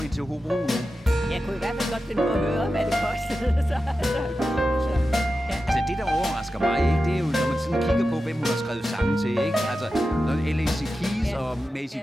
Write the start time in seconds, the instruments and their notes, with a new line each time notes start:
0.12 upright bass A#1, brush sweep, kick
0.50 grand piano C#5
0.68 snare, hi-hat pedal
1.06 upright bass A1, grand piano A#4, kick, ride
1.23 upright bass F1, brush sweep
1.61 grand piano A#4, snare
1.79 snare, hi-hat pedal
2.17 grand piano B3 D4 D#4 F4 C#5
2.35 upright bass G1, grand piano D5, brush sweep, kick
2.74 grand piano E5
2.91 grand piano F5, snare, hi-hat pedal
3.30 snare
3.46 upright bass D2, brush sweep, kick
4.00 upright bass B1, grand piano B4, snare, hi-hat pedal
4.39 grand piano A#3 C4 D#4 G4, snare
4.57 upright bass C2, grand piano C5, brush sweep, kick
4.96 kick
5.13 grand piano F5, snare, hi-hat pedal
5.50 upright bass A#1, snare
5.68 upright bass G1, grand piano G5, brush sweep, kick
6.07 grand piano G5
6.23 snare, hi-hat pedal
6.60 grand piano A#3 C#4 F4 G4 F5
6.78 upright bass D#2, grand piano A#3 C#4 F4 G4, brush sweep, kick
7.34 grand piano C5, snare, hi-hat pedal
7.72 grand piano A#3 C#4 F4 A#4
7.89 upright bass A#2, grand piano C#5, brush sweep, kick
8.43 grand piano A#4, snare, hi-hat pedal
8.84 snare
8.98 upright bass G#2, grand piano A#4, brush sweep, kick
9.37 grand piano C#5
9.54 grand piano D#5, snare, hi-hat pedal
9.91 grand piano A#3 C4 D#4 F4 G#4, muted upright bass stroke, snare
10.11 upright bass D#2, brush sweep, kick
10.65 upright bass B1, snare, hi-hat pedal
10.85 snare
11.03 snare
11.22 upright bass C2, brush sweep, kick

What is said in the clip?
hende til Hobro nu? Jeg kunne i hvert fald godt finde på at høre, hvad det kostede. Så, så, så, ja. Altså det, der overrasker mig, ikke, det er jo, når man sådan kigger på, hvem hun har skrevet sange til. Ikke? Ja. Altså, når L.A.C. Keys Ja. og Macy Ja.